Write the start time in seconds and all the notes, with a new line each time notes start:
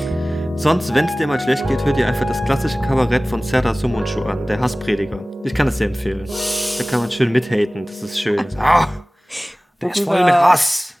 Already playing: C#3 G#3 E4 F#4 B4 D#5
0.11 E2
0.89 G#5
1.28 F#5
1.60 G#3 F#4
1.64 G#1 A#4 B4 G#5
1.69 C#5
2.42 A#1
2.80 A#1
3.57 G1
3.91 G#3 F#4
3.95 G#1 A#4 B4
4.01 C#5
5.12 muted fingered electric bass stroke
5.52 B1
6.29 G#1 G#3 F#4
6.34 A#4 B4
6.40 D#5
8.51 G1